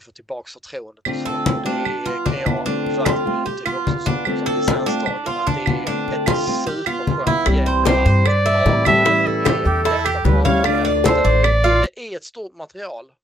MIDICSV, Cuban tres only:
0, 0, Header, 1, 2, 480
1, 0, Start_track
1, 0, Key_signature, 0, "major"
1, 0, Tempo, 399467
1, 1272, Time_signature, 4, 2, 24, 8
1, 14262, End_track
2, 0, Start_track
2, 0, Title_t, "Cuban tres"
2, 0, Program_c, 0, 25
2, 1508, Note_on_c, 0, 69, 65
2, 1977, Note_off_c, 0, 69, 0
2, 1990, Note_on_c, 0, 62, 67
2, 2459, Note_off_c, 0, 62, 0
2, 2470, Note_on_c, 0, 65, 58
2, 2707, Note_off_c, 0, 65, 0
2, 2711, Note_on_c, 0, 62, 64
2, 3181, Note_off_c, 0, 62, 0
2, 3193, Note_on_c, 0, 62, 67
2, 3663, Note_off_c, 0, 62, 0
2, 3673, Note_on_c, 0, 65, 58
2, 4143, Note_off_c, 0, 65, 0
2, 4153, Note_on_c, 0, 67, 54
2, 4389, Note_off_c, 0, 67, 0
2, 4394, Note_on_c, 0, 65, 59
2, 4864, Note_off_c, 0, 65, 0
2, 4878, Note_on_c, 0, 62, 80
2, 5347, Note_off_c, 0, 62, 0
2, 5360, Note_on_c, 0, 69, 70
2, 5828, Note_off_c, 0, 69, 0
2, 5843, Note_on_c, 0, 62, 76
2, 6310, Note_off_c, 0, 62, 0
2, 6322, Note_on_c, 0, 65, 64
2, 6556, Note_off_c, 0, 65, 0
2, 6569, Note_on_c, 0, 62, 69
2, 7033, Note_off_c, 0, 62, 0
2, 7050, Note_on_c, 0, 62, 71
2, 7513, Note_off_c, 0, 62, 0
2, 7529, Note_on_c, 0, 65, 60
2, 7993, Note_off_c, 0, 65, 0
2, 8010, Note_on_c, 0, 67, 53
2, 8240, Note_off_c, 0, 67, 0
2, 8248, Note_on_c, 0, 65, 61
2, 8712, Note_off_c, 0, 65, 0
2, 8732, Note_on_c, 0, 64, 75
2, 8961, Note_off_c, 0, 64, 0
2, 9206, Note_on_c, 0, 72, 63
2, 9436, Note_on_c, 0, 67, 68
2, 9438, Note_off_c, 0, 72, 0
2, 9673, Note_off_c, 0, 67, 0
2, 9681, Note_on_c, 0, 72, 60
2, 10147, Note_off_c, 0, 72, 0
2, 10161, Note_on_c, 0, 64, 74
2, 10627, Note_off_c, 0, 64, 0
2, 10648, Note_on_c, 0, 69, 68
2, 10874, Note_off_c, 0, 69, 0
2, 10879, Note_on_c, 0, 64, 66
2, 11345, Note_off_c, 0, 64, 0
2, 11357, Note_on_c, 0, 67, 66
2, 11823, Note_off_c, 0, 67, 0
2, 11842, Note_on_c, 0, 64, 68
2, 12072, Note_off_c, 0, 64, 0
2, 12084, Note_on_c, 0, 67, 66
2, 12545, Note_off_c, 0, 67, 0
2, 12557, Note_on_c, 0, 77, 73
2, 13021, Note_off_c, 0, 77, 0
2, 13034, Note_on_c, 0, 74, 66
2, 13266, Note_off_c, 0, 74, 0
2, 13278, Note_on_c, 0, 69, 60
2, 13508, Note_off_c, 0, 69, 0
2, 13513, Note_on_c, 0, 74, 67
2, 13977, Note_off_c, 0, 74, 0
2, 13985, Note_on_c, 0, 65, 74
2, 14262, Note_off_c, 0, 65, 0
2, 14262, End_track
0, 0, End_of_file